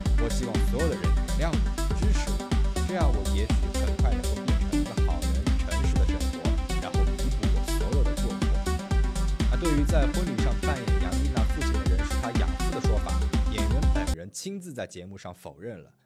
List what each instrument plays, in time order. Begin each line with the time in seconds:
0.05 sub bass G1, synth arpeggio sound G3, kick, closed hi-hat, ride, tambourine, high conga
0.18 synth arpeggio sound D4, closed hi-hat, tambourine
0.30 sub bass G1, synth arpeggio sound G3, open hi-hat, tambourine, high bongo
0.43 synth arpeggio sound G3, closed hi-hat, tambourine, high conga
0.55 sub bass G1, synth arpeggio sound G4, kick, snare, closed hi-hat, ride, tambourine
0.67 synth arpeggio sound G3, closed hi-hat, tambourine
0.79 sub bass D2, synth arpeggio sound F#4, open hi-hat, tambourine, high conga, low conga
0.92 synth arpeggio sound G3, closed hi-hat, tambourine, high bongo
1.04 sub bass G1, synth arpeggio sound G4, kick, closed hi-hat, ride, tambourine
1.16 synth arpeggio sound G3, closed hi-hat, tambourine, high conga
1.28 sub bass G1, synth arpeggio sound G3, open hi-hat, tambourine, high bongo, low conga
1.41 closed hi-hat, tambourine
1.53 sub bass G1, synth arpeggio sound G3, kick, snare, closed hi-hat, ride, tambourine
1.66 synth arpeggio sound G3, closed hi-hat, tambourine, high conga
1.78 sub bass G1, synth arpeggio sound E4, open hi-hat, tambourine
1.89 synth arpeggio sound G3, kick, cross-stick, closed hi-hat, tambourine, low conga
2.02 sub bass G1, synth arpeggio sound G3, kick, closed hi-hat, ride, tambourine, high conga
2.15 synth arpeggio sound D4, closed hi-hat, tambourine
2.27 sub bass G1, synth arpeggio sound G3, open hi-hat, tambourine, high bongo
2.40 synth arpeggio sound G3, closed hi-hat, tambourine, high conga
2.52 sub bass G1, synth arpeggio sound G4, kick, snare, closed hi-hat, ride, tambourine
2.64 synth arpeggio sound G3, closed hi-hat, tambourine
2.76 sub bass D2, synth arpeggio sound F#4, open hi-hat, tambourine, high bongo, high conga, low conga
2.88 synth arpeggio sound G3, closed hi-hat, tambourine
3.01 sub bass C2, synth arpeggio sound E4, kick, closed hi-hat, ride, tambourine
3.13 synth arpeggio sound G3, closed hi-hat, tambourine, high conga
3.25 sub bass C2, synth arpeggio sound G3, open hi-hat, tambourine, high bongo
3.38 closed hi-hat, tambourine
3.50 sub bass C2, synth arpeggio sound G3, kick, snare, closed hi-hat, ride, tambourine
3.62 synth arpeggio sound G3, closed hi-hat, tambourine, high conga
3.74 sub bass C2, synth arpeggio sound C4, open hi-hat, tambourine
3.87 synth arpeggio sound G3, cross-stick, closed hi-hat, tambourine
3.99 sub bass C2, synth arpeggio sound G3, kick, closed hi-hat, ride, tambourine, high conga
4.12 synth arpeggio sound B3, closed hi-hat, tambourine
4.24 sub bass C2, synth arpeggio sound G3, open hi-hat, tambourine, high bongo
4.36 synth arpeggio sound G3, closed hi-hat, tambourine, high conga
4.48 sub bass C2, synth arpeggio sound E4, kick, snare, closed hi-hat, ride, tambourine
4.61 synth arpeggio sound G3, closed hi-hat, tambourine
4.72 sub bass G1, synth arpeggio sound D4, open hi-hat, tambourine, high conga, low conga
4.86 synth arpeggio sound G3, closed hi-hat, tambourine, high bongo
4.97 sub bass C2, synth arpeggio sound G4, kick, closed hi-hat, ride, tambourine
5.10 synth arpeggio sound C4, closed hi-hat, tambourine, high conga
5.22 sub bass C2, synth arpeggio sound C4, open hi-hat, tambourine, high bongo, low conga
5.35 closed hi-hat, tambourine
5.47 sub bass C2, synth arpeggio sound C4, kick, snare, closed hi-hat, ride, tambourine
5.59 synth arpeggio sound C4, closed hi-hat, tambourine, high conga
5.71 sub bass C2, synth arpeggio sound E4, open hi-hat, tambourine
5.84 synth arpeggio sound C4, kick, cross-stick, closed hi-hat, tambourine, low conga
5.96 sub bass C2, synth arpeggio sound C4, kick, closed hi-hat, ride, tambourine, high conga
6.08 synth arpeggio sound D4, closed hi-hat, tambourine
6.20 sub bass C2, synth arpeggio sound C4, open hi-hat, tambourine, high bongo
6.33 synth arpeggio sound C4, closed hi-hat, tambourine, high conga
6.45 sub bass C2, synth arpeggio sound E4, kick, snare, closed hi-hat, ride, tambourine
6.58 synth arpeggio sound C4, closed hi-hat, tambourine
6.69 sub bass G1, synth arpeggio sound F#4, open hi-hat, tambourine, high bongo, high conga, low conga
6.82 synth arpeggio sound C4, closed hi-hat, tambourine
6.94 sub bass G1, synth arpeggio sound G4, kick, closed hi-hat, ride, tambourine
7.07 synth arpeggio sound G3, closed hi-hat, tambourine, high conga
7.19 sub bass G1, synth arpeggio sound G3, open hi-hat, tambourine, high bongo
7.31 closed hi-hat, tambourine
7.43 sub bass G1, synth arpeggio sound G3, kick, snare, closed hi-hat, ride, tambourine
7.56 synth arpeggio sound G3, closed hi-hat, tambourine, high conga
7.68 sub bass G1, synth arpeggio sound E4, open hi-hat, tambourine
7.81 synth arpeggio sound G3, cross-stick, closed hi-hat, tambourine
7.92 sub bass G1, synth arpeggio sound G3, kick, closed hi-hat, ride, tambourine, high conga
8.05 synth arpeggio sound D4, closed hi-hat, tambourine
8.17 sub bass G1, synth arpeggio sound G3, open hi-hat, tambourine, high bongo
8.30 synth arpeggio sound G3, closed hi-hat, tambourine, high conga
8.42 sub bass G1, synth arpeggio sound G4, kick, snare, closed hi-hat, ride, tambourine
8.55 synth arpeggio sound G3, closed hi-hat, tambourine
8.66 sub bass D2, synth arpeggio sound F#4, open hi-hat, tambourine, high conga, low conga
8.79 synth arpeggio sound G3, closed hi-hat, tambourine, high bongo
8.91 sub bass G1, synth arpeggio sound G4, kick, closed hi-hat, ride, tambourine
9.03 synth arpeggio sound G3, closed hi-hat, tambourine, high conga
9.15 sub bass G1, synth arpeggio sound G3, open hi-hat, tambourine, high bongo, low conga
9.28 closed hi-hat, tambourine
9.40 sub bass G1, synth arpeggio sound G3, kick, snare, closed hi-hat, ride, tambourine
9.53 synth arpeggio sound G3, closed hi-hat, tambourine, high conga
9.65 sub bass G1, synth arpeggio sound E4, open hi-hat, tambourine
9.77 synth arpeggio sound G3, kick, cross-stick, closed hi-hat, tambourine, low conga
9.89 sub bass G1, synth arpeggio sound G3, kick, closed hi-hat, ride, tambourine, high conga
10.02 synth arpeggio sound D4, closed hi-hat, tambourine
10.14 sub bass G1, synth arpeggio sound G3, open hi-hat, tambourine, high bongo
10.27 synth arpeggio sound G3, closed hi-hat, tambourine, high conga
10.38 sub bass G1, synth arpeggio sound G4, kick, snare, closed hi-hat, ride, tambourine
10.51 synth arpeggio sound G3, closed hi-hat, tambourine
10.63 sub bass D2, synth arpeggio sound F#4, open hi-hat, tambourine, high bongo, high conga, low conga
10.76 synth arpeggio sound G3, closed hi-hat, tambourine
10.88 sub bass C2, synth arpeggio sound G4, kick, closed hi-hat, ride, tambourine
11.00 synth arpeggio sound C4, closed hi-hat, tambourine, high conga
11.12 sub bass C2, synth arpeggio sound C4, open hi-hat, tambourine, high bongo
11.25 closed hi-hat, tambourine
11.37 sub bass C2, synth arpeggio sound C4, kick, snare, closed hi-hat, ride, tambourine
11.49 synth arpeggio sound C4, closed hi-hat, tambourine, high conga
11.61 sub bass C2, synth arpeggio sound E4, open hi-hat, tambourine
11.74 synth arpeggio sound C4, cross-stick, closed hi-hat, tambourine
11.86 sub bass C2, synth arpeggio sound C4, kick, closed hi-hat, ride, tambourine, high conga
11.98 synth arpeggio sound D4, closed hi-hat, tambourine
12.10 sub bass C2, synth arpeggio sound C4, open hi-hat, tambourine, high bongo
12.23 synth arpeggio sound C4, closed hi-hat, tambourine, high conga
12.35 sub bass C2, synth arpeggio sound G4, kick, snare, closed hi-hat, ride, tambourine
12.48 synth arpeggio sound C4, closed hi-hat, tambourine
12.60 sub bass G1, synth arpeggio sound F#4, open hi-hat, tambourine, high conga, low conga
12.72 synth arpeggio sound C4, closed hi-hat, tambourine, high bongo
12.84 sub bass C2, synth arpeggio sound G4, kick, closed hi-hat, ride, tambourine
12.97 synth arpeggio sound C4, closed hi-hat, tambourine, high conga
13.09 sub bass C2, synth arpeggio sound C4, open hi-hat, tambourine, high bongo, low conga
13.21 cross-stick, closed hi-hat, tambourine
13.33 sub bass C2, synth arpeggio sound C4, kick, snare, closed hi-hat, ride, tambourine
13.46 synth arpeggio sound C4, closed hi-hat, tambourine, high conga
13.58 sub bass C2, synth arpeggio sound E4, snare, open hi-hat, tambourine
13.71 synth arpeggio sound C4, kick, cross-stick, closed hi-hat, tambourine, low conga
13.82 sub bass C2, synth arpeggio sound C4, kick, closed hi-hat, ride, tambourine, high conga
13.95 synth arpeggio sound D4, closed hi-hat, tambourine
14.07 sub bass C2, synth arpeggio sound C4, open hi-hat, tambourine, high bongo